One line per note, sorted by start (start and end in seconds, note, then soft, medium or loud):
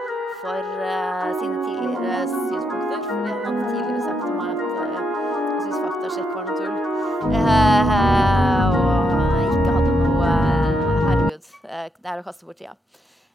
0.08 0.32 A#4 medium
0.46 1.11 G#4 medium
1.21 1.37 D#4 medium
1.21 1.86 F#4 medium
1.39 1.63 C#4 medium
1.78 1.94 B3 medium
1.96 2.12 A#3 medium
1.96 2.19 F4 medium
2.15 2.38 C#4 medium
2.33 2.56 F#4 medium
2.52 2.68 D#4 medium
2.71 2.94 F4 medium
2.71 2.94 G#4 medium
3.09 3.32 G#3 medium
3.09 3.25 A#4 medium
3.27 3.43 B4 medium
3.46 3.62 B3 medium
3.46 4.11 G#4 medium
3.65 3.81 A#3 medium
3.85 4.00 B3 medium
4.03 4.19 D#4 medium
4.22 4.38 D4 medium
4.22 4.39 F4 medium
4.41 4.64 F4 medium
4.59 4.82 A#4 medium
4.78 4.94 D#4 medium
4.97 5.13 F4 medium
4.97 5.62 G#4 medium
5.15 5.32 D#4 medium
5.35 5.58 D4 medium
5.72 5.88 D#4 medium
5.72 5.90 F#4 medium
5.92 6.07 F#4 medium
6.09 6.33 F4 medium
6.47 7.12 D#4 medium
6.47 6.64 A#4 medium
6.66 6.82 G#4 medium
6.85 7.01 F#4 medium
7.04 7.20 F4 medium
7.23 7.39 G#1 medium
7.23 7.39 G#2 loud
7.23 7.88 B3 medium
7.23 7.88 D#4 medium
7.42 7.65 F#1 medium
7.42 7.66 F#2 medium
7.79 7.96 E1 medium
7.79 7.96 E2 medium
7.98 8.15 D#1 medium
7.98 8.14 D#2 medium
7.98 8.22 A#3 medium
7.98 8.22 F#4 medium
8.16 8.40 F#1 medium
8.16 8.40 F#2 medium
8.35 8.59 B3 medium
8.35 8.59 G#4 medium
8.54 8.71 G#1 medium
8.54 8.71 G#2 medium
8.74 8.97 A#1 medium
8.74 8.97 A#2 medium
8.74 8.98 C#4 medium
8.74 10.04 A#4 medium
9.11 9.35 C#1 medium
9.11 9.35 C#2 medium
9.11 9.28 D#4 medium
9.31 9.47 E4 medium
9.50 9.66 E1 medium
9.50 9.66 E2 medium
9.50 10.15 C#4 medium
9.68 9.85 D#1 medium
9.68 9.85 D#2 medium
9.87 10.04 E1 medium
9.87 10.04 E2 medium
10.06 10.23 G#1 medium
10.06 10.23 G#2 medium
10.25 10.42 G1 medium
10.25 10.42 G2 medium
10.25 10.49 A#3 medium
10.25 11.29 A#4 medium
10.45 10.68 A#1 medium
10.45 10.68 A#2 medium
10.64 10.87 D#4 medium
10.84 11.00 G#1 medium
10.84 11.00 G#2 medium
11.02 11.18 A#1 medium
11.02 11.18 A#2 medium
11.02 11.29 C#4 medium
11.21 11.29 G#1 medium
11.21 11.29 G#2 medium